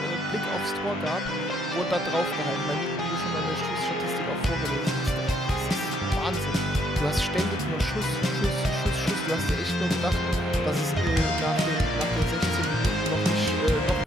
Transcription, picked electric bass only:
4.44 4.53 C2 medium
4.54 4.64 C2 medium
4.66 4.75 C2 medium
4.87 5.46 C3 medium
5.49 5.69 C2 medium
6.02 6.11 G2 medium
6.12 6.22 G1 medium
6.23 6.32 G1 medium
6.33 6.53 G1 medium
6.54 7.34 G1 medium
7.39 7.58 F2 medium
7.59 7.69 D2 medium
7.80 7.90 C2 medium
7.91 8.00 C2 medium
8.01 8.11 C2 medium
8.22 8.81 C3 medium
8.85 9.05 C2 medium
9.38 9.48 G2 medium
9.49 9.57 F2 medium
9.58 9.68 F2 medium
9.69 9.89 F2 medium
9.90 10.70 F2 medium
10.73 10.94 D3 medium
10.95 11.05 F2 medium
11.16 11.36 D#2 loud
11.47 11.77 D#3 medium
11.80 12.00 A#1 medium
12.11 12.30 A#1 medium
12.42 12.62 F2 medium
12.74 12.86 A#2 medium
12.84 13.04 G#1 loud
13.15 13.45 G#2 medium
13.46 13.57 F2 medium
13.68 13.76 A#1 loud
13.77 13.99 D2 medium
13.98 14.04 A#1 medium

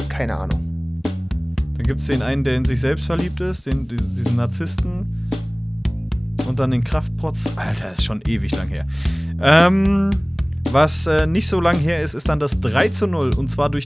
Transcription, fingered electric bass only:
0.00 0.47 C#2 medium
0.51 1.01 E2 medium
1.04 1.29 F#2 medium
1.31 1.55 E2 medium
1.58 1.83 D2 medium
1.85 2.61 D2 medium
2.65 3.54 D2 medium
3.59 muted fingered electric bass stroke soft
3.71 3.84 D2 medium
3.85 muted fingered electric bass stroke soft
3.98 4.74 F#2 medium
4.78 5.81 A1 medium
5.85 6.10 A1 medium
6.12 6.88 A1 medium
6.92 7.81 A1 medium
7.85 muted fingered electric bass stroke soft
7.98 8.11 A1 loud
8.13 muted fingered electric bass stroke soft
8.25 9.01 C#2 loud
9.06 10.08 E2 medium
10.12 10.37 E1 medium
10.39 11.15 E1 medium
11.19 12.09 E1 medium
12.12 muted fingered electric bass stroke soft
12.25 12.38 D2 loud
12.39 muted fingered electric bass stroke soft
12.52 13.28 F#2 medium
13.32 13.80 A1 medium

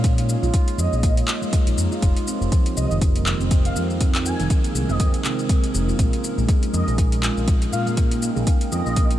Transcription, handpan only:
0.18 0.28 D#4 medium
0.43 0.53 F4 loud
0.78 0.86 F4 medium
1.03 1.11 A#3 medium
1.42 1.52 G#3 loud
1.67 1.77 D#4 medium
1.92 2.02 F4 loud
2.27 2.35 C4 medium
2.52 2.60 F3 medium
2.91 3.01 D#3 loud
3.16 3.26 A#3 medium
3.40 3.51 C4 loud
3.76 3.84 C4 medium
4.01 4.08 F3 medium
4.40 4.49 D#3 loud
4.64 4.75 A#3 medium
4.89 4.99 C4 loud
5.25 5.38 C3 medium
5.49 5.62 G#3 loud
5.74 5.87 G#3 medium
5.88 5.98 F4 medium
5.99 6.07 A#3 medium
6.38 6.47 G#3 loud
6.63 6.73 D#4 medium
6.87 6.98 G#4 medium
7.23 7.31 F4 medium
7.48 7.55 A#3 medium
7.87 7.96 G#3 loud
8.11 8.22 D#4 medium
8.36 8.46 G#4 medium
8.72 8.79 F4 medium
8.96 9.04 A#3 medium

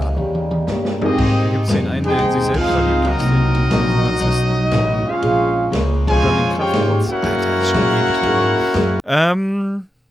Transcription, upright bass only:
0.00 0.15 C#2 medium
0.16 0.65 D#2 medium
0.67 1.16 G2 medium
1.18 1.67 G#2 medium
1.68 2.17 F2 loud
2.19 2.67 D#2 loud
2.69 3.18 C#2 loud
3.19 3.68 C2 medium
3.70 4.19 A#1 loud
4.20 4.69 B1 loud
4.71 5.03 A1 loud
5.07 muted upright bass stroke soft
5.22 5.71 A#1 loud
5.72 6.21 C#2 loud
6.23 6.71 F2 medium
6.73 7.05 G#2 loud
7.07 muted upright bass stroke soft
7.23 7.72 F#2 loud
7.74 8.06 A#2 medium
8.08 muted upright bass stroke soft
8.23 8.56 G#2 loud
8.59 muted upright bass stroke soft
8.74 9.00 F#2 loud

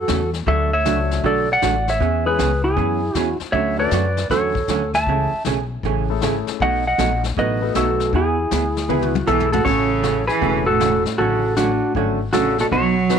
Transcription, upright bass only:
0.09 0.46 E2 medium
0.47 0.84 D2 medium
0.86 1.23 C#2 loud
1.24 1.61 B1 medium
1.63 2.00 A1 medium
2.00 2.37 E2 medium
2.39 2.76 C#2 medium
2.77 3.14 F#2 medium
3.15 3.39 E2 loud
3.40 muted upright bass stroke soft
3.53 3.91 D2 medium
3.91 4.29 F#2 loud
4.30 4.67 E2 medium
4.68 5.05 D2 loud
5.06 5.30 C#2 medium
5.33 muted upright bass stroke soft
5.46 5.83 B1 loud
5.83 6.21 A1 medium
6.22 6.45 G#1 medium
6.48 muted upright bass stroke soft
6.60 6.97 B1 medium
6.99 7.36 A#1 loud
7.37 7.74 A1 medium
7.75 8.12 B1 medium
8.13 8.50 E2 medium
8.51 8.88 D2 medium
8.89 9.26 C#2 medium
9.27 9.65 B1 medium
9.66 10.27 A1 medium
10.42 11.03 E1 medium
11.18 11.79 A1 medium
11.95 12.27 G#1 medium
12.34 12.66 A1 medium
12.72 13.18 B1 loud

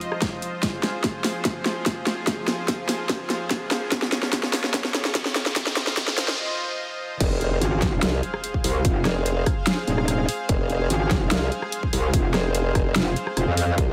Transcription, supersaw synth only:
0.00 0.59 F3 medium
0.00 5.52 F4 medium
0.00 3.88 C5 medium
0.00 0.61 D#5 loud
0.63 7.16 F3 medium
0.63 5.52 G#4 medium
3.92 5.54 C#5 medium
5.56 7.19 F4 medium
5.56 7.19 C5 medium
5.56 7.19 D#5 medium
7.21 13.74 G#4 medium
7.21 13.93 C5 medium
7.21 13.74 F5 loud
13.78 13.93 C4 medium
13.78 13.93 D#5 medium
13.78 13.93 G5 medium

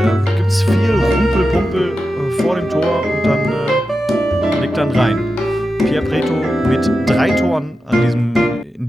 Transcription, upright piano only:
0.00 0.27 C#4 medium
0.00 0.27 F#4 medium
0.00 0.26 G#4 medium
0.68 0.91 A#3 medium
0.68 0.91 C#4 medium
0.68 0.92 F4 medium
1.01 1.11 A#3 loud
1.01 1.12 C#4 medium
1.01 1.12 F4 loud
1.32 1.47 A#3 medium
1.32 1.48 E4 medium
1.32 1.48 G#4 medium
1.54 1.96 A#3 medium
1.54 1.97 E4 medium
1.54 1.97 G#4 medium
2.38 2.61 G#3 medium
2.38 2.62 D#4 medium
2.38 2.62 G4 medium
2.71 2.93 G#3 medium
2.71 2.94 D#4 medium
2.71 2.94 G4 medium
3.02 3.18 G#3 medium
3.02 3.18 D#4 medium
3.02 3.19 G4 medium
3.24 3.67 G#3 medium
3.24 3.67 D#4 medium
3.24 3.68 G4 medium
4.09 4.32 G#3 medium
4.09 4.32 D4 medium
4.09 4.33 E4 medium
4.41 4.64 G#3 loud
4.41 4.64 D4 loud
4.41 4.65 E4 loud
4.72 4.88 G#3 medium
4.72 4.88 D4 medium
4.72 4.89 E4 medium
4.94 5.37 G#3 medium
4.94 5.37 D4 medium
4.94 5.38 E4 medium
5.80 6.02 B3 medium
5.80 6.03 C4 medium
5.80 6.03 D4 medium
5.80 6.03 G4 medium
6.11 6.34 B3 medium
6.11 6.34 C4 medium
6.11 6.35 D4 medium
6.11 6.35 G4 loud
6.43 6.58 B3 medium
6.43 6.59 C4 medium
6.43 6.59 D4 medium
6.43 6.59 G4 medium
6.65 7.07 B3 medium
6.65 7.06 C4 medium
6.65 7.08 D4 medium
6.65 7.08 G4 medium
7.07 7.21 C4 medium
7.07 7.21 D#4 medium
7.07 7.21 F4 medium
7.29 7.43 C4 loud
7.29 7.43 D#4 medium
7.29 7.43 F4 medium
7.92 8.06 A#3 loud
7.92 8.06 D4 medium
7.92 8.07 F4 medium
8.36 8.50 A#3 medium
8.36 8.49 D4 medium
8.36 8.50 F4 medium

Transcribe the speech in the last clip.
da gibt es viel Rumpelpumpel äh, vor dem Tor und dann äh, legt dann rein. Pierre Preto mit drei Toren an diesem, in